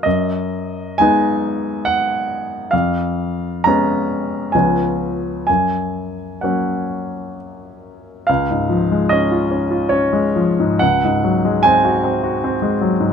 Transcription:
X:1
M:3/4
L:1/16
Q:1/4=69
K:F#
V:1 name="Grand piano"
d4 g4 f4 | e4 a4 g4 | g4 f4 z4 | [K:Db] f4 e4 d4 |
g4 a8 |]
V:2 name="Grand piano" clef=bass
F,,4 [G,B,D]8 | E,,4 [G,B,C]4 [C,,E,B,C]4 | F,,4 [F,A,C]8 | [K:Db] D,, A,, F, A, D F D F D A, F, A,, |
D,, A,, G, A, C G C G C A, G, A,, |]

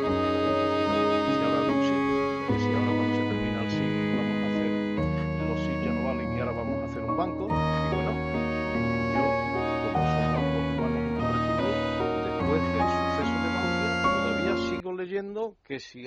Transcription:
X:1
M:3/4
L:1/16
Q:1/4=73
K:Ebm
V:1 name="Viola"
A12 | c12 | d8- d3 z | e2 d8- d2 |
e2 c2 B2 e2 c2 B2 | d2 e2 f8 |]
V:2 name="Cello"
E8 D4 | C4 A,8 | G,8 z4 | D4 E2 D2 D2 E2 |
E2 D2 D2 E2 E4 | D8 A,2 B,2 |]
V:3 name="Grand piano"
z12 | z12 | z8 z2 d'2 | b8 a4 |
g8- g2 z2 | z2 a6 d'4 |]
V:4 name="Grand piano"
[G,,A]2 D2 A,2 D,2 D2 A2 | A,,2 E2 A,2 E,2 C2 E2 | E,,2 E2 B,2 B,,2 D2 E2 | E,,2 G2 B,2 B,,2 D2 G2 |
E,,2 D2 B,2 B,,2 D2 G2 | F,,2 F2 B,2 F,2 D2 F2 |]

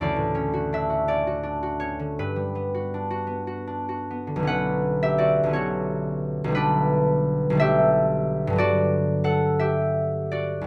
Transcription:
X:1
M:6/8
L:1/16
Q:3/8=57
K:Bm
V:1 name="Harp"
[cdfa]4 e2 d4 c2 | B12 | [Bf]3 [Ge] [Fd]2 [Fc]6 | [DB]6 [Ge]6 |
[Fd]4 [Af]2 [Ge]4 [Fd]2 |]
V:2 name="Harp"
[D,,CA] A,, C F D F C F D F C D, | G,, G, B, F D F B, F D F B, D, | [B,,,D,B,C]6 [B,,,D,B,C]6 | [B,,,D,G,A,]6 [B,,,D,G,A,]6 |
[G,,D,F,B,]12 |]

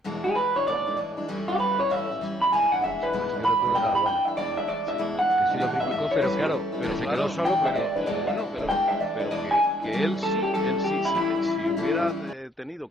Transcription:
X:1
M:4/4
L:1/8
Q:"Swing" 1/4=195
K:Emix
V:1 name="Clean electric guitar"
z G B c d2 z2 | z =G B c e2 z b | g f e B2 z b2 | =g b g e d e d e |
z f4 e e c | B A6 z | =g e d B d e z2 | =g e d B d ^g z2 |
z2 A =G A2 G E | E6 z2 |]
V:2 name="Steel-string acoustic guitar" clef=bass
[E,,B,,E,G,DE] [E,G,DE] [E,G,DE] [E,G,DE] [E,,B,,E,G,DE] [E,G,DE] [E,G,DE] [E,G,DE] | [A,,E,=G,CE] [G,CE] [E,G,CE] [G,CE] [A,,E,G,CE] [G,CE] [E,G,CE] [G,CE] | [E,,B,,E,G,DE] [E,G,DE] [E,G,DE] [E,G,DE] [E,,B,,E,G,DE] [E,G,DE] [E,G,DE] [E,G,DE] | [E,,B,,E,G,DE] [E,G,DE] [E,G,DE] [E,G,DE] [E,,B,,E,G,DE] [E,G,DE] [E,G,DE] [E,G,DE] |
[E,,B,,E,G,DE] [E,G,DE] [E,G,DE] [E,G,DE] [E,,B,,E,G,DE] [E,G,DE] [E,G,DE] [E,G,DE] | [A,,E,=G,CE] [G,CE] [E,G,CE] [G,CE] [A,,E,G,CE] [G,CE] [E,G,CE] [G,CE] | [E,,B,,E,G,DE] [E,G,DE] [E,G,DE] [E,G,DE] [E,,B,,E,G,DE] [E,G,DE] [E,G,DE] [E,G,DE] | [E,,B,,E,G,DE] [E,G,DE] [E,G,DE] [E,G,DE] [E,,B,,E,G,DE] [E,G,DE] [E,G,DE] [E,G,DE] |
[A,,E,=G,CE] [G,CE] [E,G,CE] [G,CE] [A,,E,G,CE] [G,CE] [E,G,CE] [G,CE] | [A,,E,=G,CE] [G,CE] [E,G,CE] [G,CE] [A,,E,G,CE] [G,CE] [E,G,CE] [G,CE] |]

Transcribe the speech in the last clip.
¿Cuántas, cuántas voces, cuántas voces se manifestaban sobre esa Yo recuerdo a Caruana. Sí. Que sí, lo criticó, pero claro, pero se quedó solo porque... Pero, bueno, pero, pero que, que él sí, él sí, si, si hubiera eh, tenido